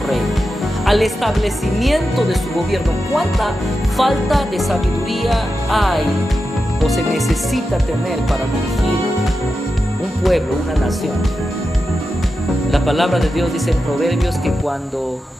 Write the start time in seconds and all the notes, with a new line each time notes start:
Already playing: D#3 F#3 G#3 B3 D#4 F#4 B4 G#5
0.01 D#4 F#4 B4
0.12 G#1 D#3 F#3 G#3 B3 D#4 F#4 B4, open hi-hat
0.19 G#4
0.26 muted clean electric guitar stroke, closed hi-hat
0.37 kick, snare, clap, closed hi-hat
0.51 D#4 F#4 B4
0.61 F#1 E3 G#3 A#3 C#4 E4 F#4 G#4 A#4 F#5, open hi-hat
0.65 A#4
0.76 muted clean electric guitar stroke, closed hi-hat
0.87 F#1 E4 G#4 A#4, kick, closed hi-hat
1.02 muted clean electric guitar stroke
1.12 muted clean electric guitar stroke, open hi-hat
1.25 F#1 E4 G#4 A#4, snare, closed hi-hat
1.36 G#1, muted clean electric guitar stroke, kick, snare, clap, closed hi-hat
1.49 E4 G#4 A#4
1.61 B1 D#3 F#3 B3 D#4 F#4 A#4 B4 F#5, open hi-hat
1.75 muted clean electric guitar stroke, closed hi-hat
1.86 muted clean electric guitar stroke, kick, closed hi-hat
2.00 B1 B3 D#4 A#4
2.11 B2 D#3 F#3 B3 D#4 E4 A#4 B4, open hi-hat
2.18 F#4
2.24 muted clean electric guitar stroke, closed hi-hat
2.35 muted clean electric guitar stroke, kick, snare, clap, closed hi-hat
2.49 B3 D#4 A#4
2.61 F1 B3 D#4 A#4, open hi-hat
2.74 muted clean electric guitar stroke, closed hi-hat
2.85 F#1 E3 G#3 A#3 C#4 E4 F#4 G#4 A#4 C#5 A#5, kick, closed hi-hat
2.98 muted clean electric guitar stroke
3.10 muted clean electric guitar stroke, open hi-hat
3.23 F#2 E4 G#4 A#4, closed hi-hat
3.34 muted clean electric guitar stroke, kick, snare, clap, closed hi-hat
3.48 F#1 E4 G#4 C#5
3.59 G#1 D#3 F#3 G#3 B3 D#4 F#4 G#4 B4 G#5, open hi-hat
3.73 muted clean electric guitar stroke, closed hi-hat
3.85 muted clean electric guitar stroke, kick, closed hi-hat
3.97 D#4 F#4 B4
4.08 G#1 F#3 G#3 B3 D#4 F#4 G#4 B4, open hi-hat
4.22 muted clean electric guitar stroke, closed hi-hat
4.33 muted clean electric guitar stroke, kick, snare, clap, closed hi-hat
4.47 D#4 F#4 B4
4.58 F#1 C#3 F#3 G#3 A#3 C#4 E4 G#4 A#4 C#5 G#5, open hi-hat
4.65 A#3
4.72 muted clean electric guitar stroke, closed hi-hat
4.84 F#1 E4 G#4 A#4, kick, closed hi-hat
4.98 muted clean electric guitar stroke
5.08 muted clean electric guitar stroke, open hi-hat
5.21 F#1 E4 G#4 A#4, closed hi-hat
5.32 G#1, muted clean electric guitar stroke, kick, snare, clap, closed hi-hat
5.46 E4 G#4 A#4
5.57 A#1 E4 G#4 A#4, open hi-hat
5.71 muted clean electric guitar stroke, closed hi-hat
5.81 muted clean electric guitar stroke, kick, closed hi-hat
5.95 F#1 E4 G#4 A#4
6.06 F#2 F#3 A#3 C#4 E4 G#4 C#5, open hi-hat
6.20 muted clean electric guitar stroke, closed hi-hat
6.31 muted clean electric guitar stroke, kick, snare, clap
6.45 muted clean electric guitar stroke, high tom
6.55 A1 E4 G#4 A#4, mid tom
6.69 muted clean electric guitar stroke, floor tom
6.80 A#1 C#3 F3 G#3 A#3 C#4 F4 G#4 A#4 F5, kick, closed hi-hat
6.94 muted clean electric guitar stroke
7.05 G#3 A#3 C#4 F4 A#4, muted clean electric guitar stroke, open hi-hat
7.18 A#2 C#4 G#4 A#4, closed hi-hat
7.30 kick, snare, clap, closed hi-hat
7.43 A#1 C#4 G#4 C#5
7.54 C#4 G#4 A#4, open hi-hat
7.67 A#1, muted clean electric guitar stroke, closed hi-hat
7.78 muted clean electric guitar stroke, kick, closed hi-hat
7.91 A#2 C#4 G#4 A#4
8.03 C#4 G#4 A#4, open hi-hat
8.17 A#1, muted clean electric guitar stroke, closed hi-hat
8.28 D#4 D#5, muted clean electric guitar stroke, kick, snare, clap, closed hi-hat
8.41 A#1 C#4 E4 G#4 A#4 E5
8.53 F#1 G#3 A#3 C#4 D#4 F4 G#4 A#4 D#5, open hi-hat
8.66 G1 F4 F5, muted clean electric guitar stroke, closed hi-hat
8.78 G#1 G#3 B3 C#4 F#4 A#4 B4 F#5, kick, closed hi-hat
8.92 muted clean electric guitar stroke
9.02 G#3 B3 C#4 F#4 G#4, muted clean electric guitar stroke, open hi-hat
9.16 G#2 C#4 F#4 B4, snare, closed hi-hat
9.27 muted clean electric guitar stroke, kick, snare, clap, closed hi-hat
9.41 B1 C#4 F#4 B4
9.52 C#4 F#4 B4, open hi-hat
9.66 G#1, muted clean electric guitar stroke, closed hi-hat
9.77 G#2, muted clean electric guitar stroke, kick, closed hi-hat
9.90 muted clean electric guitar stroke
10.03 open hi-hat
10.15 F#2, muted clean electric guitar stroke, closed hi-hat
10.26 D#2 A#4 C#5, muted clean electric guitar stroke, kick, snare, clap, closed hi-hat
10.40 muted clean electric guitar stroke
10.51 D#1 C#4 F#4 A#4 B4, open hi-hat
10.64 muted clean electric guitar stroke, closed hi-hat
10.75 E1 E3 F#3 G#3 B3 D#4 E4 F#4 G#4 D#5, kick, closed hi-hat
10.89 muted clean electric guitar stroke
11.00 F#3 B3 D#4 E4 G#4, muted clean electric guitar stroke, open hi-hat
11.13 E2 G#3 D#4 F#4, closed hi-hat
11.25 kick, snare, clap, closed hi-hat
11.38 E1 G#3 D#4 G#4
11.51 G#3 D#4 F#4, open hi-hat
11.63 E1, muted clean electric guitar stroke, closed hi-hat
11.75 muted clean electric guitar stroke, kick, closed hi-hat
11.88 E2 G#3 D#4 F#4
11.99 G#3 D#4 F#4, open hi-hat
12.12 E1, muted clean electric guitar stroke, closed hi-hat
12.23 kick, snare, clap, closed hi-hat
12.37 E1 G#3 D#4 F#4
12.48 B1 D#3 F#3 B3 C#4 D#4 A#4, open hi-hat
12.62 A#1, muted clean electric guitar stroke, closed hi-hat
12.73 B1 C#4 D#4 A#4, kick, closed hi-hat
12.86 muted clean electric guitar stroke
12.98 F#3 B3 C#4 D#4 A#4, muted clean electric guitar stroke, open hi-hat
13.11 B2 C#4 D#4 A#4, closed hi-hat
13.22 muted clean electric guitar stroke, kick, snare, clap, closed hi-hat
13.35 B1 C#4 D#4 A#4
13.47 C#4 D#4 A#4, open hi-hat
13.60 A#2, muted clean electric guitar stroke, closed hi-hat
13.72 B2, muted clean electric guitar stroke, kick, closed hi-hat
13.85 C#4 D#4 A#4
13.97 C#4 D#4 B4, open hi-hat
14.10 A#2, muted clean electric guitar stroke, closed hi-hat
14.21 F#2 F#5, muted clean electric guitar stroke, kick, snare, clap
14.35 C#4 D#4 A#4, high tom
14.45 A1 F#3 B3 C#4 D#4 A#4 C#5, muted clean electric guitar stroke, mid tom
14.59 muted clean electric guitar stroke